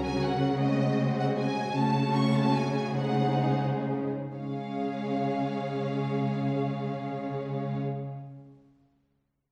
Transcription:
0.00 1.72 C#3 soft
0.00 0.57 F#3 soft
0.00 0.57 C#4 soft
0.00 1.72 F#4 soft
0.00 0.57 A#4 soft
0.00 0.22 G#5 medium
0.23 0.61 F#5 medium
0.61 1.73 G#3 soft
0.61 1.73 C4 soft
0.61 1.18 D#5 medium
0.61 1.73 D#5 soft
1.19 1.26 F#5 medium
1.38 1.76 G#5 medium
1.76 4.08 C#3 soft
1.76 2.92 A3 soft
1.76 2.92 C#4 soft
1.76 2.92 F#4 soft
1.76 2.93 C#5 soft
1.76 2.15 A5 medium
2.16 2.35 C#6 medium
2.35 2.55 A5 medium
2.55 2.96 G#5 medium
2.96 4.08 G#3 soft
2.96 4.08 D#4 soft
2.96 4.07 G#4 soft
2.96 4.07 C5 soft
2.96 3.62 F#5 medium
4.35 7.79 C#3 soft
4.35 7.78 G#3 soft
4.35 7.79 C#4 soft
4.35 7.79 G#4 soft
4.35 7.79 C#5 soft
4.35 7.78 F5 soft

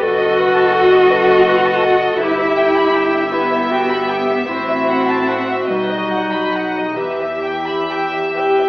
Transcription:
0.01 2.18 F#1 medium
0.01 2.22 F#4 medium
0.01 2.18 A4 soft
0.01 0.41 A4 medium
0.01 0.19 B4 medium
0.01 2.18 D#5 medium
0.20 0.38 D#5 soft
0.38 0.76 B4 medium
0.38 0.57 F#5 soft
0.57 0.75 A5 soft
0.73 1.12 A4 medium
0.73 0.92 F#5 medium
0.93 1.11 D#5 medium
1.12 1.50 A4 medium
1.12 1.30 B4 medium
1.29 1.48 D#5 medium
1.47 1.87 B4 medium
1.47 1.66 F#5 soft
1.66 1.85 A5 soft
1.83 2.25 A4 medium
1.83 2.02 F#5 medium
2.02 2.21 D#5 soft
2.21 4.45 G1 medium
2.21 3.33 E4 medium
2.21 4.49 G4 medium
2.21 3.35 G4 medium
2.21 2.39 B4 medium
2.21 5.66 E5 medium
2.40 2.59 E5 medium
2.58 2.77 G5 medium
2.77 2.96 B5 soft
2.96 3.15 G5 medium
3.15 3.34 E5 soft
3.32 4.47 B3 medium
3.32 3.72 E4 medium
3.32 3.52 B4 medium
3.52 3.71 E5 medium
3.71 4.12 F#4 medium
3.71 3.91 G5 soft
3.90 4.10 B5 soft
4.10 4.48 G4 medium
4.10 4.30 G5 soft
4.30 4.49 E5 medium
4.49 5.70 A1 medium
4.49 5.70 C4 medium
4.49 5.39 E4 medium
4.49 6.97 F#4 medium
4.49 4.68 C5 medium
4.70 4.89 E5 medium
4.91 5.10 F#5 soft
5.11 5.30 A5 soft
5.31 5.50 F#5 soft
5.51 5.71 E5 soft
5.69 6.95 B1 soft
5.69 6.53 G3 medium
5.69 6.99 D#4 medium
5.69 5.90 B4 soft
5.69 6.95 D#5 soft
5.93 6.13 D#5 soft
6.14 6.34 F#5 soft
6.34 6.54 B5 soft
6.52 6.97 F#3 medium
6.52 6.77 F#5 soft
6.78 6.99 D#5 soft
6.97 8.69 E2 medium
6.97 8.35 E3 soft
6.97 8.69 G4 medium
6.97 8.69 G4 soft
6.97 7.20 B4 soft
6.97 8.69 E5 soft
7.22 7.45 E5 soft
7.45 7.68 G5 soft
7.67 7.91 B5 soft
7.92 8.15 G5 soft
8.16 8.38 E5 soft
8.37 8.69 G4 medium
8.37 8.60 B4 soft
8.37 8.69 G5 medium
8.61 8.69 E5 soft

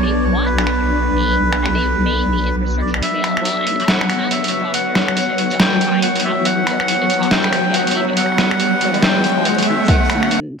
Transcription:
0.00 3.01 B1 medium
0.00 2.99 F#3 medium
0.00 2.99 B3 medium
0.00 3.04 B3 medium
0.00 2.99 D4 medium
0.00 3.05 A4 medium
0.00 0.25 D5 medium
0.24 0.46 C#5 medium
0.45 2.56 B4 medium
0.58 finger snap medium
0.67 finger snap soft
1.52 finger snap medium
1.66 finger snap medium
2.81 2.91 D5 medium
2.94 finger snap medium
3.02 4.30 B1 medium
3.02 10.40 F#3 medium
3.02 10.40 B3 medium
3.02 9.87 C#5 medium
3.02 3.91 E5 loud
3.02 closed hi-hat medium
3.02 riser medium
3.24 finger snap medium
3.24 closed hi-hat medium
3.37 finger snap medium
3.45 closed hi-hat medium
3.67 closed hi-hat medium
3.80 closed hi-hat soft
3.88 4.32 F#5 loud
3.88 snare loud
3.88 closed hi-hat medium
4.01 finger snap medium
4.10 finger snap soft
4.10 closed hi-hat soft
4.31 4.54 B1 medium
4.31 4.51 E5 medium
4.31 closed hi-hat medium
4.44 closed hi-hat soft
4.48 closed hi-hat medium
4.53 4.73 D2 medium
4.53 4.73 E5 medium
4.74 5.61 B1 medium
4.74 5.62 F#5 loud
4.74 closed hi-hat medium
4.95 finger snap medium
4.95 snare medium
4.95 closed hi-hat medium
5.08 finger snap medium
5.17 closed hi-hat medium
5.38 closed hi-hat medium
5.51 closed hi-hat soft
5.60 6.39 D2 medium
5.60 6.00 G5 loud
5.60 snare loud
5.60 closed hi-hat medium
5.81 closed hi-hat soft
6.02 6.25 F#5 loud
6.02 closed hi-hat medium
6.16 closed hi-hat soft
6.20 closed hi-hat medium
6.24 6.46 E5 medium
6.37 6.45 B1 loud
6.45 7.73 B1 loud
6.45 7.34 F#5 loud
6.45 closed hi-hat medium
6.67 finger snap medium
6.67 closed hi-hat soft
6.80 finger snap medium
6.88 closed hi-hat medium
7.10 closed hi-hat soft
7.23 closed hi-hat soft
7.31 7.75 G5 loud
7.31 snare loud
7.31 closed hi-hat medium
7.44 finger snap medium
7.53 finger snap soft
7.53 closed hi-hat soft
7.74 7.97 B1 medium
7.74 7.94 F#5 loud
7.74 closed hi-hat medium
7.87 closed hi-hat soft
7.91 closed hi-hat medium
7.95 8.16 D2 medium
7.95 8.05 E5 medium
8.17 9.04 B1 medium
8.17 9.05 F#5 loud
8.17 closed hi-hat medium
8.38 finger snap medium
8.38 snare medium
8.38 closed hi-hat soft
8.51 finger snap medium
8.60 closed hi-hat medium
8.81 closed hi-hat soft
8.94 closed hi-hat soft
9.02 9.78 D2 medium
9.02 9.47 G5 loud
9.02 snare loud
9.02 closed hi-hat medium
9.24 closed hi-hat soft
9.45 9.68 F#5 loud
9.45 closed hi-hat medium
9.58 closed hi-hat soft
9.63 closed hi-hat medium
9.67 9.89 E5 medium
9.80 9.88 F#1 medium
9.88 10.40 B1 loud
9.88 10.40 E5 medium
9.88 10.40 F#5 loud
9.88 kick loud
9.88 closed hi-hat medium
10.10 finger snap medium
10.10 closed hi-hat soft
10.23 finger snap medium
10.31 closed hi-hat medium

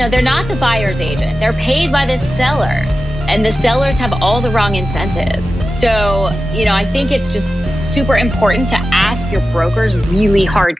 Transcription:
0.00 0.13 F1 medium
0.00 0.15 F2 loud
0.16 1.15 C1 medium
0.16 1.18 C2 loud
0.16 0.52 A#4 medium
0.16 kick loud
0.16 open hi-hat medium
0.50 1.17 C5 medium
0.50 open hi-hat medium
0.85 snare loud
0.85 open hi-hat medium
1.17 2.17 D#1 medium
1.17 2.20 D#2 loud
1.17 1.50 D#5 medium
1.17 kick loud
1.17 open hi-hat medium
1.37 snare soft
1.51 1.87 D#5 loud
1.51 open hi-hat medium
1.85 2.21 F5 medium
1.85 open hi-hat medium
2.20 2.85 C1 medium
2.20 2.88 C2 loud
2.20 2.86 D#5 medium
2.20 snare loud
2.20 open hi-hat medium
2.56 open hi-hat medium
2.87 3.88 D1 medium
2.87 3.90 D2 loud
2.87 3.23 D#5 loud
2.87 kick loud
2.87 open hi-hat medium
3.21 3.56 F5 loud
3.21 open hi-hat medium
3.56 5.23 G5 medium
3.56 snare loud
3.56 open hi-hat medium
3.91 4.90 C1 medium
3.91 4.93 C2 loud
3.91 kick loud
3.91 open hi-hat medium
4.10 snare soft
4.26 open hi-hat medium
4.60 open hi-hat medium
4.93 5.58 F1 medium
4.93 5.60 F2 loud
4.93 snare medium
5.11 high tom medium
5.27 mid tom medium
5.45 floor tom medium
5.61 6.60 D#1 medium
5.61 6.63 D#2 loud
5.61 6.28 F5 medium
5.61 kick loud
5.61 open hi-hat medium
5.96 open hi-hat medium
6.28 6.99 D#5 medium
6.28 snare loud
6.28 open hi-hat medium
6.63 7.62 F1 medium
6.63 7.65 F2 loud
6.63 kick loud
6.63 open hi-hat medium
6.96 7.45 C5 medium
6.96 open hi-hat medium
7.32 open hi-hat medium
7.47 7.65 C5 medium
7.64 8.29 D#1 medium
7.64 8.33 D#2 loud
7.64 8.31 D#5 medium
7.64 snare loud
7.64 open hi-hat medium
8.00 open hi-hat soft
8.32 9.31 F1 medium
8.32 9.35 F2 loud
8.32 8.80 F5 medium
8.32 kick loud
8.32 open hi-hat medium
8.67 open hi-hat medium
8.84 9.02 G5 loud
9.00 9.34 F5 loud
9.00 snare loud
9.00 open hi-hat medium
9.35 9.99 A#1 medium
9.35 10.03 A#2 loud
9.35 9.99 D#5 medium
9.35 kick loud
9.35 open hi-hat medium
9.69 open hi-hat medium
9.88 snare soft
10.03 10.66 D#1 medium
10.03 10.66 D#2 loud
10.03 kick loud
10.03 open hi-hat medium
10.38 snare loud
10.38 open hi-hat medium

